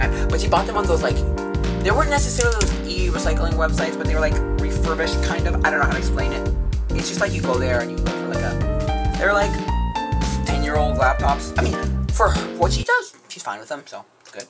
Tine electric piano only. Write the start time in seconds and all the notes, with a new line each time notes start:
Already playing: D5 G5
0.03 G3 D4 F4 A#4
0.74 G3 D4 F4 A#4
1.36 G3 D4 F4 A#4
1.65 F5 A#5
1.91 D5 G5
2.09 G4 D5
2.61 G3 C4 D4 A#4
3.15 G3 C4 D4 G4
3.51 D#5
3.78 G3 C4 D4 A#4 G5
4.05 A#5
4.31 G3 D4 F4 A#4
5.02 G3 D4 F4 A#4
5.66 G3 D4 F4 A#4
6.20 G3 D4 F4 A#4
6.90 F3 C4 D#4 A#4
7.44 F3 C4 D#4 A#4
7.80 D#5
8.07 F3 C4 D#4 A#4 F5
8.35 G#5
8.61 G3 D4 D#4 G#4
8.69 A4
9.32 G3 D4 D#4 A4
9.95 A#3 C#4 A4 C5
10.02 D4
10.48 A#3 D4 A4 C5
11.19 A#3 D#4 G4 D5
11.73 A#3 D#4 G4 D5
12.36 A#3 E4 G#4 C5